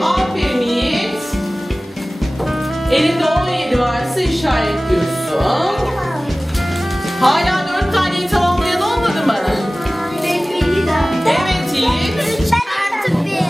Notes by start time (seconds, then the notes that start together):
Already playing: G3 C4
0.04 ride
0.17 G2 F3 G3 A3 C4 E4, kick, snare, hi-hat pedal
0.31 ride
0.42 G2 D4, kick, ride
0.56 ride
0.68 E4, hi-hat pedal
0.81 F3 G3 A3 C4 E4, kick, ride
0.91 G3 D4, snare, ride
1.08 ride
1.21 snare, hi-hat pedal
1.33 F3 G3 A3 C4 F4, kick, ride
1.46 ride
1.59 ride
1.70 G2, kick, hi-hat pedal
1.84 ride
1.96 F3 G3 A3 C4 D4, ride
2.10 ride
2.21 C2 E3 G#3 A#3 C4 D#4, kick, snare, hi-hat pedal
2.35 ride
2.46 C2 D#4, ride
2.60 ride
2.70 E4, hi-hat pedal
2.85 kick, ride
2.97 C3, snare, ride
3.10 E3 G#3 A#3 C4 D#4, ride
3.21 D#4, snare, hi-hat pedal
3.36 C3, kick, ride
3.46 C4, ride
3.61 ride
3.73 C2 E3 G#3 A#3 C4 D#4, kick, hi-hat pedal
3.87 ride
3.99 C3, ride
4.13 ride
4.24 C2 E3 G#3 A#3 C4 E4, kick, snare, hi-hat pedal
4.39 snare, ride
4.51 C2 D#4, kick, ride
4.64 ride
4.77 E4, hi-hat pedal
4.89 E3 G#3 A#3 C4 D#5, kick, ride
5.01 C3, snare, ride
5.14 ride
5.27 D#4, hi-hat pedal
5.39 C3 E3 G#3 A#3 C4 D#4, kick, ride
5.52 C4, ride
5.66 ride
5.78 C2, kick, hi-hat pedal
5.91 ride
6.03 C3 E3 G#3 A#3 C4 D#4, ride
6.16 ride
6.29 D#2, kick, snare, hi-hat pedal
6.41 ride
6.53 F2 D3 G3 A3 C4 F4, kick, ride
6.67 ride
6.78 G4, hi-hat pedal
6.92 kick, ride
7.04 F3, snare, ride
7.18 D3 G3 A3 C4 G4, ride
7.30 F4, hi-hat pedal
7.43 F3, kick, ride
7.55 D4, ride
7.68 snare, ride
7.80 F2 D3 G3 A3 C4, kick, hi-hat pedal
7.85 D4
7.94 ride
8.06 F3, ride
8.19 ride
8.32 F2 D3 G3 A3 C4 F4, kick, snare, hi-hat pedal
8.45 snare, ride
8.57 G2 E4, kick, ride
8.71 ride
8.84 F4, hi-hat pedal
8.97 D3 F3 A3 B3 E4, kick, ride
9.08 G3 D4, snare, ride
9.24 ride
9.36 C4, hi-hat pedal
9.47 D3 F3 G3 A3 B3 E4, kick, ride
9.60 B3, ride
9.73 ride
9.85 G2, kick, hi-hat pedal
9.99 ride
10.10 D3 F3 A3 B3 G4
10.60 E2 D3 E3 G3 B3 D4, kick, crash
10.76 ride
10.87 E4, hi-hat pedal
11.00 kick, ride, high conga
11.12 E3, snare, ride
11.24 D3 E3 G3 B3 D4, ride
11.36 D4, hi-hat pedal, low conga
11.51 E3, kick, ride
11.62 B3, ride
11.76 snare, ride, high conga
11.88 E2 D3 E3 G3 B3 E4, kick, hi-hat pedal
12.02 ride, low conga
12.13 E3, ride
12.27 ride, high conga
12.38 E2 D3 E3 G3 B3 D4, kick, snare, hi-hat pedal, low conga
12.52 snare, ride, high conga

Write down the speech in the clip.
Aferin Yiğit. Elinde 17 varsa işaretliyorsun. Hala 4 taneyi tamamlayan olmadı mı? Benim 2 tane. Evet Yiğit. 3 artı